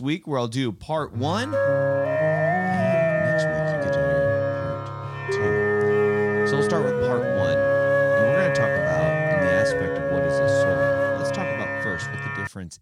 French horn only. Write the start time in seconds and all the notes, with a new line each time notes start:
1.66 C#3
2.19 D#3
2.53 F#3
2.93 E3
3.25 E3
3.37 D#3
3.78 C#3
5.40 G#2
6.97 B2
7.35 C#3
8.90 D#3
9.40 C#3
10.11 C#3